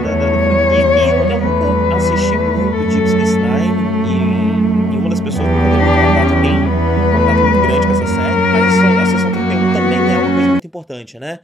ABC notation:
X:1
M:12/8
L:1/16
Q:3/8=45
K:F#phr
V:1 name="Cello"
c6 B6 A6 z6 | G6 B6 ^A6 F6 |]
V:2 name="Cello"
A,2 G,2 B,2 A,2 G,2 A,12- A,2 | B,2 D2 C2 B,2 A,2 G,2 F,6 ^A,2 B,2 C2 |]
V:3 name="Cello" clef=bass
E, G, E, G, E, G, E, G, E, G, E, G, A, F, A, F, A, F, A, F, A, F, A, F, | E, G, E, G, E, G, E, G, E, G, E, G, ^A, F, A, F, A, F, A, F, A, F, A, F, |]
V:4 name="Cello" clef=bass
E,,6 E,,6 F,,6 F,,6 | E,,6 E,,6 F,,6 F,,6 |]